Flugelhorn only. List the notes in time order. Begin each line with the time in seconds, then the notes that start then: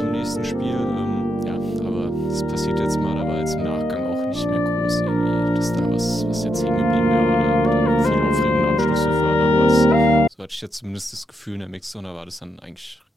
Already playing: A4
0.14 A#4
0.36 A4
0.54 G4
2.09 A#4
3.21 F5
3.59 D#5
4.35 D5
5.08 A#4
6.53 F4
7.66 D5
7.87 A#4
8.05 C5
8.79 A#4
9.93 F5